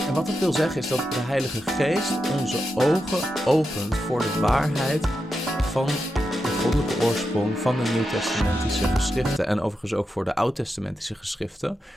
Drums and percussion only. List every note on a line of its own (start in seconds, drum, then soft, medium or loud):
0.15 closed hi-hat soft
0.27 open hi-hat loud
0.42 closed hi-hat medium
0.55 snare medium
0.55 closed hi-hat medium
0.84 open hi-hat loud
0.99 closed hi-hat medium
1.12 snare medium
1.12 closed hi-hat medium
1.40 open hi-hat loud
1.55 closed hi-hat medium
1.67 snare medium
1.67 closed hi-hat medium
1.96 open hi-hat loud
2.10 closed hi-hat medium
2.24 snare medium
2.24 closed hi-hat medium
2.38 closed hi-hat medium
2.51 open hi-hat loud
2.67 closed hi-hat medium
2.80 snare medium
2.80 closed hi-hat medium
2.95 closed hi-hat medium
3.08 open hi-hat loud
3.23 closed hi-hat medium
3.36 snare medium
3.36 closed hi-hat medium
3.51 closed hi-hat medium
3.64 open hi-hat loud
3.80 closed hi-hat medium
3.92 kick loud
3.92 snare medium
3.92 closed hi-hat medium
4.20 snare medium
4.20 open hi-hat loud
4.34 closed hi-hat medium
4.48 kick loud
4.48 snare medium
4.48 closed hi-hat medium
4.63 closed hi-hat soft
4.75 snare medium
4.75 open hi-hat loud
4.91 closed hi-hat medium
5.04 kick loud
5.04 snare medium
5.04 closed hi-hat medium
5.32 snare medium
5.32 open hi-hat loud
5.47 closed hi-hat medium
5.60 kick loud
5.60 snare medium
5.60 closed hi-hat medium
5.88 snare medium
5.88 open hi-hat loud
6.04 closed hi-hat medium
6.16 kick loud
6.16 snare medium
6.16 closed hi-hat medium
6.31 snare medium
6.44 snare medium
6.44 open hi-hat loud
6.59 snare medium
6.59 closed hi-hat medium
6.72 kick loud
6.72 snare loud
6.72 closed hi-hat medium
6.88 snare medium
6.88 closed hi-hat medium
7.00 snare medium
7.00 open hi-hat loud
7.15 snare medium
7.15 closed hi-hat medium
7.84 snare medium
8.00 high tom medium
8.27 mid tom medium
8.41 kick loud
8.41 closed hi-hat medium
8.41 crash loud
8.69 open hi-hat loud
8.84 closed hi-hat medium
8.96 kick loud
8.96 clap loud
8.96 closed hi-hat medium
9.12 closed hi-hat medium
9.25 open hi-hat loud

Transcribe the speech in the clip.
En wat dat wil zeggen is dat de Heilige Geest onze ogen opent voor de waarheid van de goddelijke oorsprong van de Nieuwtestamentische geschriften en overigens ook voor de Oud-testamentische geschriften.